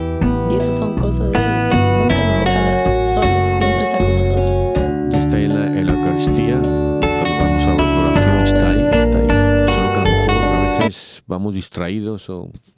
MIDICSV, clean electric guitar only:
0, 0, Header, 1, 2, 480
1, 0, Start_track
1, 0, Tempo, 756620
1, 1335, Time_signature, 4, 2, 24, 8
1, 6906, End_track
2, 0, Start_track
2, 0, Title_t, "Clean electric guitar"
2, 0, Program_c, 0, 27
2, 856, Note_on_c, 0, 59, 96
2, 1089, Note_on_c, 0, 66, 100
2, 1103, Note_off_c, 0, 59, 0
2, 1328, Note_off_c, 0, 66, 0
2, 1331, Note_on_c, 0, 64, 95
2, 1556, Note_off_c, 0, 64, 0
2, 1562, Note_on_c, 0, 66, 113
2, 2038, Note_off_c, 0, 66, 0
2, 2046, Note_on_c, 0, 66, 103
2, 2274, Note_off_c, 0, 66, 0
2, 2293, Note_on_c, 0, 66, 98
2, 2750, Note_off_c, 0, 66, 0
2, 4460, Note_on_c, 0, 69, 89
2, 4599, Note_off_c, 0, 69, 0
2, 4601, Note_on_c, 0, 66, 93
2, 4939, Note_off_c, 0, 66, 0
2, 4941, Note_on_c, 0, 64, 89
2, 5180, Note_on_c, 0, 62, 110
2, 5187, Note_off_c, 0, 64, 0
2, 5656, Note_off_c, 0, 62, 0
2, 5663, Note_on_c, 0, 62, 92
2, 5727, Note_off_c, 0, 62, 0
2, 5898, Note_on_c, 0, 62, 99
2, 6142, Note_on_c, 0, 66, 111
2, 6145, Note_off_c, 0, 62, 0
2, 6363, Note_off_c, 0, 66, 0
2, 6379, Note_on_c, 0, 69, 94
2, 6524, Note_off_c, 0, 69, 0
2, 6527, Note_on_c, 0, 66, 102
2, 6856, Note_off_c, 0, 66, 0
2, 6859, Note_on_c, 0, 64, 105
2, 6906, Note_off_c, 0, 64, 0
2, 6906, End_track
0, 0, End_of_file